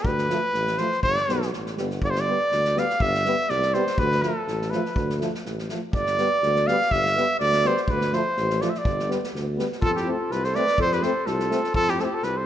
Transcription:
0.04 D2 B4, kick
0.18 snare
0.29 F3 A3, snare
0.54 A1, snare
0.67 snare
0.78 F3 A3 C5, snare
0.92 snare
1.03 G1 D5, kick
1.17 snare
1.27 B1 G3 B3, snare
1.42 snare
1.53 A1, snare
1.66 snare
1.77 G1 G3 B3, snare
1.91 snare
2.02 G1 D5, kick
2.10 C5
2.15 snare
2.20 D5
2.27 G3 B3
2.52 D2, snare
2.65 snare
2.75 G3 B3 F5, snare
2.90 snare
3.00 G1 E5, kick
3.14 snare
3.24 G3 B3, snare
3.49 C2 D5, snare
3.62 snare
3.74 G3 B3 C5, snare
3.87 snare
3.98 D2 B4, kick
4.12 snare
4.22 F3 A3 A4, snare
4.48 A1, snare
4.62 snare
4.70 F3 A3 B4, snare
4.85 snare
4.95 D2, kick
5.10 snare
5.21 F3 A3, snare
5.35 snare
5.45 A1, snare
5.59 snare
5.69 F3 A3, snare
5.93 G1 D5, kick
6.06 snare
6.18 G3 B3, snare
6.42 D2, snare
6.56 snare
6.67 G3 B3 F5, snare
6.81 snare
6.91 G1 E5, kick
7.06 snare
7.16 G3 B3, snare
7.40 D2 D5, snare
7.52 snare
7.64 G3 B3 C5, snare
7.77 snare
7.83 C5
7.88 D2 B4, kick
8.01 snare
8.13 F3 A3 C5, snare
8.37 A1, snare
8.50 snare
8.61 F3 A3 D5, snare
8.69 E5
8.74 D5, snare
8.85 G1, kick
8.99 snare
9.09 G3 B3, snare
9.24 snare
9.34 D2, snare
9.57 G3 B3, snare
9.72 snare
9.82 F2 F4 A4, kick
9.93 E4 F4 G4 A4, snare
10.06 A3 C4 F4 A4
10.31 C2 F4 B4, snare
10.44 A4 C5, snare
10.55 A3 C4 B4 D5, snare
10.67 snare
10.78 F2 A4 C5, kick
10.92 G4 B4, snare
11.02 A3 C4 A4 C5, snare
11.26 C2 F4 A4, snare
11.40 snare
11.49 A3 C4, snare
11.64 snare
11.74 F2 F4 A4, kick
11.88 E4 G4, snare
11.98 A3 C4 F4 A4, snare
12.04 E4 G4
12.13 F4 A4
12.23 C2 F4 B4, snare
12.37 A4 C5

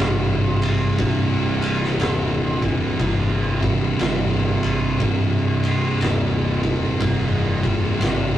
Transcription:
Already playing: C2 G2 C3
0.00 G#1 G2 C3, snare
0.62 ride
0.97 C1 C2 G2 C3, kick, ride
1.61 C1, ride
1.83 snare
1.99 D#1, snare, ride
2.62 kick, ride
2.99 G1 C2 G2 C3, kick, ride
3.60 C2 G2 C3, kick, ride
3.98 G1 C2 G2 C3, snare, ride
4.62 G#1, ride
4.98 C1 C2 G2 C3, kick, ride
5.64 ride
6.00 D#1, snare, ride
6.63 kick, ride
6.99 F1 C2 G2 C3, kick, ride
7.61 C2 G2 C3, kick, ride
7.99 G#1 C2 G2 C3, ride
8.03 snare

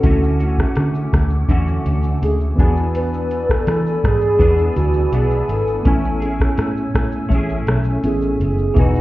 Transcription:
Already playing: A4 F#5
0.01 D2 D3 A3 C#4 E4 F#4 D6, kick, closed hi-hat, shaker
0.05 A3 C#4 F#4
0.23 shaker
0.39 C#4 F#4, closed hi-hat, shaker
0.43 A3
0.58 kick, cross-stick, shaker
0.75 D3, cross-stick, closed hi-hat, shaker
0.95 shaker
1.13 D2, kick, cross-stick, closed hi-hat, shaker
1.30 shaker
1.48 E2 D3 A3 C#4 F#4, kick, closed hi-hat, shaker
1.68 shaker
1.85 D2, closed hi-hat, shaker
2.03 shaker
2.22 D2 G#4, closed hi-hat, shaker
2.40 shaker
2.56 E2 B3 D4 F#4 G#4 D5 G#5 B5 E6, kick, closed hi-hat, shaker
2.61 E3 B3 G#5
2.77 shaker
2.95 B4, closed hi-hat, shaker
3.14 shaker
3.31 closed hi-hat, shaker
3.49 A4, kick, cross-stick, shaker
3.67 E3, cross-stick, closed hi-hat, shaker
3.86 shaker
4.03 G#2 G#4, kick, cross-stick, closed hi-hat, shaker
4.21 shaker
4.39 E2 E3 B3 D4 G#4, kick, closed hi-hat, shaker
4.58 shaker
4.76 D2 F#4, closed hi-hat, shaker
4.94 shaker
5.12 B1 E3 B3 D4 G#4, closed hi-hat, shaker
5.30 shaker
5.49 G#1 A4, closed hi-hat, shaker
5.67 shaker
5.83 A1 A3 B3 C#4 E4 C#5 E5, kick, closed hi-hat, shaker
5.88 G#5
6.05 shaker
6.20 E4 G#4, closed hi-hat, shaker
6.24 C#4
6.40 kick, cross-stick, shaker
6.57 A2, cross-stick, closed hi-hat, shaker
6.77 shaker
6.95 A2, kick, cross-stick, closed hi-hat, shaker
7.12 shaker
7.29 A1 A3 C#4, kick, closed hi-hat, shaker
7.33 E4 G#4
7.50 shaker
7.67 B1, cross-stick, closed hi-hat, shaker
7.84 shaker
8.03 A1 B3 C#4 E4 G#4, closed hi-hat, shaker
8.22 shaker
8.40 F#1 G#4, closed hi-hat, shaker
8.58 shaker
8.74 E1 E3 B3 D#4 F#4 F#5 G#5 E6, kick, closed hi-hat, shaker
8.78 D#4 F#4 B4 G#5
8.95 shaker

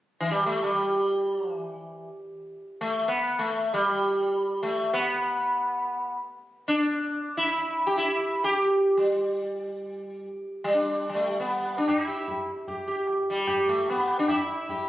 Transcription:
0.20 E3
0.31 G3
0.46 A3
0.64 G3
1.35 F#3
1.58 E3
2.81 A3
3.08 B3
3.39 A3
3.74 G3
4.63 A3
4.93 B3
6.68 D4
7.37 E4
7.87 G4
7.98 E4
8.44 G4
8.97 G3
10.64 G3
10.74 D4
11.09 G3
11.15 A3
11.40 B3
11.78 D4
11.88 E4, tabla na, tabla ge
12.08 G4
12.28 tabla tin, tabla ge
12.68 G4, tabla tin, tabla ge
12.88 G4
13.07 tabla na
13.30 G3
13.47 G4, tabla na, tabla ge
13.68 A3, tabla ge
13.87 B3, tabla tin, tabla ge
14.07 tabla na
14.19 D4
14.28 E4, tabla na, tabla ge
14.69 G4, tabla tin, tabla ge

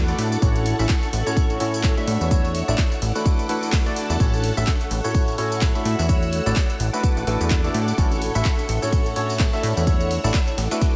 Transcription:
Already playing: E2 A4 F#5 D6
0.08 A3 D4 E4 F#4 A4 D5, snare, closed hi-hat, tambourine
0.18 A2, snare, closed hi-hat, open hi-hat
0.32 snare, closed hi-hat, tambourine
0.42 A1 A2 C#4 E4 F#4 A4 C#5 C#6, kick, closed hi-hat, tambourine
0.56 closed hi-hat, tambourine
0.66 closed hi-hat, open hi-hat
0.79 A1 A2 C#4 E4 F#4 A4 E5, snare, closed hi-hat, tambourine
0.89 kick, snare, clap, closed hi-hat, tambourine
1.03 closed hi-hat, tambourine
1.13 A1, closed hi-hat, open hi-hat
1.27 A2 C#4 E4 F#4 A4 C#5, closed hi-hat, tambourine
1.37 kick, closed hi-hat, tambourine
1.50 closed hi-hat, tambourine
1.60 A2 C#4 E4 F#4 A4 C#5, closed hi-hat, open hi-hat
1.74 closed hi-hat, tambourine
1.83 kick, snare, clap, closed hi-hat, tambourine
1.97 A3 D4 E4 F#4 A4 E5, snare, closed hi-hat, tambourine
2.07 A2 E4 C#5 F#5 E6, snare, closed hi-hat, open hi-hat
2.21 E2, snare, closed hi-hat, tambourine
2.31 A3 D4 E4 F#4 A4 C#5, kick, closed hi-hat, tambourine
2.45 closed hi-hat, tambourine
2.55 closed hi-hat, open hi-hat
2.68 A1 A3 D4 E4 F#4 A4 D5, snare, closed hi-hat, tambourine
2.78 kick, snare, clap, closed hi-hat, tambourine
2.92 closed hi-hat, tambourine
3.02 A1 A4 D6, closed hi-hat, open hi-hat
3.15 A3 D4 E4 F#4 A4 B4, closed hi-hat, tambourine
3.26 kick, closed hi-hat, tambourine
3.38 A4, closed hi-hat, tambourine
3.49 A3 D4 E4 F#4 A4 B4, closed hi-hat, open hi-hat
3.63 closed hi-hat, tambourine
3.72 kick, snare, clap, closed hi-hat, open hi-hat, tambourine
3.86 A3 D4 E4 F#4 A4 D5, closed hi-hat, tambourine
3.96 snare, closed hi-hat, open hi-hat
4.10 E2, snare, closed hi-hat, tambourine
4.20 A1 A2 C#4 E4 F#4 A4 C#5 C#6, kick, closed hi-hat, tambourine
4.34 closed hi-hat, tambourine
4.44 closed hi-hat, open hi-hat
4.57 A1 A2 C#4 E4 F#4 A4 E5, snare, closed hi-hat, tambourine
4.67 kick, snare, clap, closed hi-hat, tambourine
4.81 closed hi-hat, tambourine
4.91 A1, closed hi-hat, open hi-hat
5.04 A2 C#4 E4 F#4 A4 C#5, closed hi-hat, tambourine
5.15 kick, closed hi-hat, tambourine
5.28 closed hi-hat, tambourine
5.38 A2 C#4 E4 F#4 A4 C#5, closed hi-hat, open hi-hat
5.52 closed hi-hat, tambourine
5.61 kick, snare, clap, closed hi-hat, tambourine
5.75 A3 D4 E4 F#4 A4 E5, snare, closed hi-hat, tambourine
5.85 A2 E4 C#5 E6, snare, closed hi-hat, open hi-hat
5.99 E2, snare, closed hi-hat, tambourine
6.09 A3 D4 E4 F#4 A4 C#5, kick, closed hi-hat, tambourine
6.23 closed hi-hat, tambourine
6.33 closed hi-hat, open hi-hat
6.46 A1 A3 D4 E4 F#4 A4 D5, snare, closed hi-hat, tambourine
6.56 kick, snare, clap, closed hi-hat, tambourine
6.70 closed hi-hat, tambourine
6.80 A1 A4 D6, closed hi-hat, open hi-hat
6.93 A3 D4 E4 F#4 A4 B4, closed hi-hat, tambourine
7.03 kick, closed hi-hat, tambourine
7.17 A1 A4, closed hi-hat, tambourine
7.27 A1 A3 D4 E4 F#4 A4 B4, closed hi-hat, open hi-hat
7.41 E2, closed hi-hat, tambourine
7.50 kick, clap, closed hi-hat, tambourine
7.64 A3 D4 E4 F#4 A4 D5, snare, closed hi-hat, tambourine
7.74 A2, snare, closed hi-hat, open hi-hat
7.88 snare, closed hi-hat, tambourine
7.98 A1 A2 C#4 E4 F#4 A4 C#5 C#6, kick, closed hi-hat, tambourine
8.12 closed hi-hat, tambourine
8.22 closed hi-hat, open hi-hat
8.35 A1 A2 C#4 E4 F#4 A4 E5, snare, closed hi-hat, tambourine
8.45 kick, snare, clap, closed hi-hat, tambourine
8.59 closed hi-hat, tambourine
8.69 A1, closed hi-hat, open hi-hat
8.82 A2 C#4 E4 F#4 A4 C#5, closed hi-hat, tambourine
8.93 kick, closed hi-hat, tambourine
9.06 closed hi-hat, tambourine
9.16 A2 C#4 E4 F#4 A4 C#5, closed hi-hat, open hi-hat
9.30 closed hi-hat, tambourine
9.39 kick, snare, clap, closed hi-hat, tambourine
9.53 A3 D4 E4 F#4 A4 E5, snare, closed hi-hat, tambourine
9.63 A2 E4 C#5 E6, snare, closed hi-hat, open hi-hat
9.77 E2, snare, closed hi-hat, tambourine
9.87 A3 D4 E4 F#4 A4 C#5, kick, closed hi-hat, tambourine
10.01 closed hi-hat, tambourine
10.11 closed hi-hat, open hi-hat
10.24 A1 A3 D4 E4 F#4 A4 D5, snare, closed hi-hat, tambourine
10.34 kick, snare, clap, closed hi-hat, tambourine
10.48 closed hi-hat, tambourine
10.58 A1 A4 D6, snare, closed hi-hat, open hi-hat
10.71 A3 D4 E4 F#4 A4 B4, snare, closed hi-hat, tambourine
10.81 kick, snare, closed hi-hat, tambourine

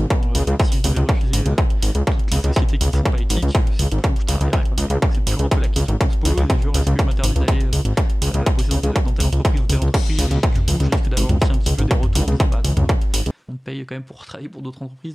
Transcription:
0.10 kick, closed hi-hat
0.23 closed hi-hat
0.35 C#2, open hi-hat
0.47 C#2, closed hi-hat
0.59 kick, closed hi-hat
0.72 open hi-hat
0.84 C#2, open hi-hat
0.96 C#2, closed hi-hat
1.09 kick, closed hi-hat
1.21 closed hi-hat
1.33 G#1, open hi-hat
1.46 C#2, closed hi-hat
1.58 kick, closed hi-hat
1.70 closed hi-hat
1.82 G#1, open hi-hat
1.95 C#2, closed hi-hat
2.07 kick, closed hi-hat
2.19 closed hi-hat
2.32 C#2, open hi-hat
2.44 C#2, closed hi-hat
2.56 kick, closed hi-hat
2.69 closed hi-hat
2.81 C#2, open hi-hat
2.93 C#2, closed hi-hat
3.05 kick, closed hi-hat
3.18 closed hi-hat
3.30 G#1, open hi-hat
3.42 C#2, closed hi-hat
3.55 kick, closed hi-hat
3.67 closed hi-hat
3.79 C#2, open hi-hat
3.92 G#1, closed hi-hat
4.04 kick, closed hi-hat
4.16 closed hi-hat
4.28 C#2, open hi-hat
4.41 C#2, closed hi-hat
4.53 kick, closed hi-hat
4.65 closed hi-hat
4.78 C#2, open hi-hat
4.90 C#2, closed hi-hat
5.02 kick, closed hi-hat
5.15 closed hi-hat
5.27 G#1, open hi-hat
5.39 C#2, closed hi-hat
5.51 kick, closed hi-hat
5.64 closed hi-hat
5.76 C#2, open hi-hat
5.88 G#1, closed hi-hat
6.01 kick, closed hi-hat
6.13 closed hi-hat
6.25 C#2, open hi-hat
6.37 C#2, closed hi-hat
6.50 kick, closed hi-hat
6.62 closed hi-hat
6.74 C#2, open hi-hat
6.87 C#2, closed hi-hat
6.99 kick, closed hi-hat
7.11 closed hi-hat
7.23 G#1, open hi-hat
7.36 C#2, closed hi-hat
7.48 kick, closed hi-hat
7.61 closed hi-hat
7.73 C#2, open hi-hat
7.85 G#1, closed hi-hat
7.97 kick, closed hi-hat
8.10 closed hi-hat
8.22 C#2, open hi-hat
8.34 C#2, closed hi-hat
8.46 kick, closed hi-hat
8.59 open hi-hat
8.71 C#2, open hi-hat
8.83 C#2, closed hi-hat
8.96 kick, closed hi-hat
9.08 closed hi-hat
9.20 C#2, open hi-hat
9.33 C#2, closed hi-hat
9.45 kick, closed hi-hat
9.57 closed hi-hat
9.69 C#2, open hi-hat
9.82 C#2, closed hi-hat
9.94 kick, closed hi-hat, crash
10.06 closed hi-hat
10.19 C#2, open hi-hat
10.31 C#2, closed hi-hat
10.43 kick, closed hi-hat
10.56 closed hi-hat, mid tom
10.68 C#2, open hi-hat
10.80 C#2, closed hi-hat
10.92 kick, closed hi-hat
11.05 closed hi-hat
11.17 G#1, open hi-hat
11.29 C#2, closed hi-hat, mid tom
11.42 kick, closed hi-hat
11.54 closed hi-hat
11.66 C#2, open hi-hat
11.78 G#1, closed hi-hat
11.91 kick, closed hi-hat
12.03 closed hi-hat, mid tom
12.15 C#2, open hi-hat
12.28 C#2, closed hi-hat
12.40 kick, closed hi-hat
12.52 closed hi-hat
12.64 C#2, open hi-hat
12.77 C#2, closed hi-hat, mid tom
12.89 kick, closed hi-hat
13.01 closed hi-hat
13.14 G#1, open hi-hat
13.26 C#2, closed hi-hat

